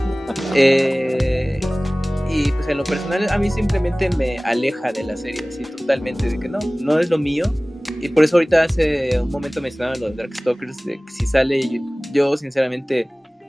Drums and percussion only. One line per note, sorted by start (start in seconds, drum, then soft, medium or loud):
0.36 snare loud
0.36 closed hi-hat medium
0.79 closed hi-hat medium
1.20 kick medium
1.20 closed hi-hat soft
1.62 closed hi-hat medium
2.04 closed hi-hat soft
2.45 kick medium
2.45 closed hi-hat medium
2.86 snare loud
2.86 closed hi-hat medium
3.28 closed hi-hat soft
3.69 kick medium
3.69 closed hi-hat medium
4.12 kick medium
4.12 closed hi-hat soft
4.53 closed hi-hat soft
4.95 closed hi-hat soft
5.36 finger snap medium
5.36 closed hi-hat medium
5.78 closed hi-hat soft
6.19 kick medium
6.19 closed hi-hat soft
6.61 closed hi-hat soft
7.03 closed hi-hat soft
7.44 kick medium
7.44 closed hi-hat soft
7.85 finger snap medium
7.85 closed hi-hat medium
8.28 closed hi-hat soft
8.69 kick medium
8.69 closed hi-hat soft
9.11 kick medium
9.11 closed hi-hat medium
9.53 closed hi-hat soft
9.95 closed hi-hat soft
10.35 finger snap medium
10.35 closed hi-hat medium
10.78 closed hi-hat soft
11.20 kick medium
11.20 closed hi-hat soft
11.62 closed hi-hat medium
12.04 closed hi-hat soft